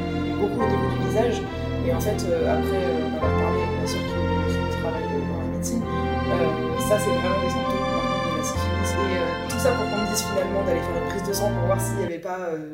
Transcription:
Already playing: F1 F2 F3 A#3 D4 F4 A#4 F5
0.02 D4
0.31 A#3
0.59 E1 E2 C4 G4 A#4 G5 A#5 C6
0.89 E3
1.19 A#3
1.47 E1 E2 C4 E4 A#4 E5
1.78 C5
1.91 G4 G5
2.07 A#4
2.13 F4 F5
2.35 E1 E2 C4 G4 A#4 C5 G5
2.65 C4
2.94 A#3
3.21 F1 F2 C4 A4 C5 F5 A5 C6
3.52 C3
3.81 F3
3.87 C5 C6
4.08 F1 F2 C4 A#4 A#5
4.38 C5
4.66 F4
4.95 F1 F2 C4 A4 C5 A5
5.24 C4
5.52 F3
5.81 E1 E2 C4 G4 C5 G5 C6
6.12 E3
6.43 G3
6.74 E1 E2 C4 C5 G5 C6
7.05 C5
7.34 G4
7.64 E1 E2 C5 D5 D6
7.96 C4
8.26 G3
8.55 F1 F2 C4 A4 C5 F5 A5 C6
8.87 C3
9.19 A3
9.49 F1 F2 C4 F5 A5 C6 F6
9.81 C5
10.11 A4
10.40 F1 F2 C4 F4 C5 F5 A5 C6
10.62 G4 G5
10.71 C4
10.84 A4 A5
11.01 A3
11.07 F4 F5
11.29 A#1 A#2 D4 G4 D5 G5 A#5
11.52 F4 F5
11.61 G3
11.74 E4 E5
11.91 D4 A#4
11.98 G4 G5

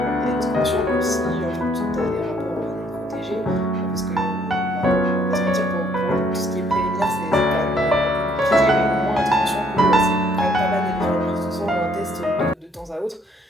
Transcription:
Already playing: D2 A3 B3 D4 F#5 G#5
0.06 D4
0.23 B3
0.40 A3
0.55 D#2 D#5
0.72 F#4
0.87 B3 C#5
1.06 A3
1.25 E2
1.43 E4
1.61 B3 B4
1.80 G#3
1.98 A1 A4
2.19 E4
2.38 C#4
2.56 A3
2.94 E4
3.12 C#4
3.31 A3
3.46 F#2 A3 C#4 F#4
4.17 A5
4.51 F#5
4.83 F#2 B3 C#4 F4 C#5
5.33 D5
5.47 C#5
5.94 B4
6.09 F#2 A3 C#4 F#4
6.71 B5
7.02 A5
7.31 D2 A3 C#4 F#4 D5
7.77 E5
7.91 D5
8.39 C#5
8.51 C#2 A3 C#4 E4 E5
8.69 F#5
9.16 G#5
9.32 A5
9.76 F#2 A3 D4 F#4 B5
9.93 A5
10.38 G#5
10.55 F#5
11.00 F2 A3 C4 D#4
11.68 F5
12.23 D#5
12.39 E2 A3 C#4 E4 C#5

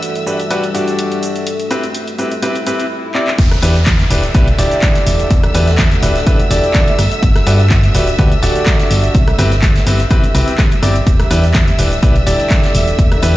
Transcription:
Already playing: G3 E4 A4 D5 E5 F#5 E6
0.03 closed hi-hat, shaker
0.16 closed hi-hat, shaker
0.26 D4 F#4 G4 B4, shaker
0.40 closed hi-hat, shaker
0.50 D4 F#4 G4 B4, closed hi-hat, shaker
0.64 closed hi-hat, shaker
0.75 D4 F#4 G4 D5, closed hi-hat, shaker
0.88 closed hi-hat, shaker
0.99 closed hi-hat, shaker
1.12 closed hi-hat, shaker
1.23 closed hi-hat, shaker
1.36 closed hi-hat, shaker
1.47 G4, closed hi-hat, shaker
1.60 closed hi-hat, shaker
1.71 C4 E4 G4 B4, closed hi-hat, shaker
1.84 closed hi-hat, shaker
1.95 closed hi-hat, shaker
2.07 closed hi-hat, shaker
2.19 C4 E4 G4 B4, closed hi-hat, shaker
2.32 closed hi-hat, shaker
2.42 C4 E4 G4 B4, closed hi-hat, swell, shaker
2.55 closed hi-hat, shaker
2.67 C4 E4 G4 B4, closed hi-hat, shaker
2.80 closed hi-hat, shaker
3.15 C4 E4 G4 D5, clap
3.27 clap
3.38 E1 A4 E5 E6, kick, closed hi-hat, downlifter, shaker
3.51 cross-stick, snare, closed hi-hat, shaker
3.62 E2 D4 E4 G4 B4, closed hi-hat, open hi-hat, shaker
3.75 snare, closed hi-hat, shaker
3.86 D5, kick, snare, clap, closed hi-hat, shaker
3.99 F#5, snare, closed hi-hat, shaker
4.10 D1 D4 E4 G4 B4, open hi-hat, shaker
4.23 closed hi-hat, shaker
4.34 B1 D4 E4 G4 B4, kick, closed hi-hat, shaker
4.48 closed hi-hat, shaker
4.58 D1 D4 E4 G4 D5, snare, closed hi-hat, open hi-hat, shaker
4.71 closed hi-hat, shaker
4.82 kick, cross-stick, snare, clap, closed hi-hat, shaker
4.95 snare, closed hi-hat, shaker
5.07 E1, closed hi-hat, open hi-hat, shaker
5.20 closed hi-hat, shaker
5.30 E1, kick, closed hi-hat, shaker
5.44 cross-stick, closed hi-hat, shaker
5.54 E2 D4 E4 G4 B4, closed hi-hat, open hi-hat, shaker
5.68 snare, closed hi-hat, shaker
5.78 kick, snare, clap, closed hi-hat, shaker
5.91 snare, closed hi-hat, shaker
6.02 D1 D4 E4 G4 B4, snare, closed hi-hat, open hi-hat, shaker
6.16 snare, closed hi-hat, shaker
6.26 D4 E4 G4 B4, kick, closed hi-hat, shaker
6.40 closed hi-hat, shaker
6.51 E1 D4 E4 G4 D5, closed hi-hat, open hi-hat, shaker
6.64 closed hi-hat, shaker
6.74 kick, cross-stick, snare, clap, closed hi-hat, shaker
6.88 closed hi-hat, shaker
6.99 G1, cross-stick, closed hi-hat, open hi-hat, shaker
7.12 closed hi-hat, shaker
7.22 G1, kick, closed hi-hat, shaker
7.36 cross-stick, snare, closed hi-hat, shaker
7.46 G2 D4 F#4 G4 B4, closed hi-hat, open hi-hat, shaker
7.59 snare, closed hi-hat, shaker
7.70 kick, snare, clap, closed hi-hat, shaker
7.84 snare, closed hi-hat, shaker
7.95 D1 D4 F#4 G4 B4, snare, open hi-hat, shaker
8.08 closed hi-hat, shaker
8.18 D2 D4 F#4 G4 B4, kick, closed hi-hat, shaker
8.32 closed hi-hat, shaker
8.43 D1 D4 F#4 G4 D5, snare, closed hi-hat, open hi-hat, shaker
8.56 closed hi-hat, shaker
8.66 kick, cross-stick, snare, clap, closed hi-hat, shaker
8.79 snare, closed hi-hat, shaker
8.91 G1, closed hi-hat, open hi-hat, shaker
9.04 closed hi-hat, shaker
9.14 C2 G4, kick, closed hi-hat, shaker
9.28 cross-stick, closed hi-hat, shaker
9.39 G1 C4 E4 G4 B4, closed hi-hat, open hi-hat, shaker
9.51 snare, closed hi-hat, shaker
9.62 kick, snare, clap, closed hi-hat, shaker
9.76 snare, closed hi-hat, shaker
9.84 G1 C4 E4 G4 B4 E5, closed hi-hat, open hi-hat, shaker
9.99 snare, closed hi-hat, shaker
10.10 C4 E4 G4 B4, kick, closed hi-hat, shaker
10.24 closed hi-hat, shaker
10.34 C2 C4 E4 G4 B4, closed hi-hat, open hi-hat, shaker
10.48 closed hi-hat, shaker
10.58 kick, cross-stick, snare, clap, closed hi-hat, shaker
10.71 closed hi-hat, shaker
10.83 G1 C4 E4 G4 D5, cross-stick, closed hi-hat, open hi-hat, shaker
10.96 closed hi-hat, shaker
11.06 E1 A4 E5 E6, kick, closed hi-hat, shaker
11.18 D5, cross-stick, snare, closed hi-hat, shaker
11.30 E2 D4 E4 G4 B4, closed hi-hat, open hi-hat, shaker
11.43 snare, closed hi-hat, shaker
11.54 kick, snare, clap, closed hi-hat, shaker
11.66 F#5, snare, closed hi-hat, shaker
11.78 D1 D4 E4 G4 B4, snare, open hi-hat, shaker
11.92 closed hi-hat, shaker
12.03 B1 D4 E4 G4 B4, kick, closed hi-hat, shaker
12.16 closed hi-hat, shaker
12.26 D1 D4 E4 G4 D5, snare, closed hi-hat, open hi-hat, shaker
12.40 closed hi-hat, shaker
12.50 kick, cross-stick, snare, clap, closed hi-hat, shaker
12.64 snare, closed hi-hat, shaker
12.75 E1, closed hi-hat, open hi-hat, shaker
12.88 closed hi-hat, shaker
12.98 E1, kick, closed hi-hat, shaker
13.12 cross-stick, closed hi-hat, shaker
13.22 E2 D4 E4 G4 B4, closed hi-hat, open hi-hat, shaker

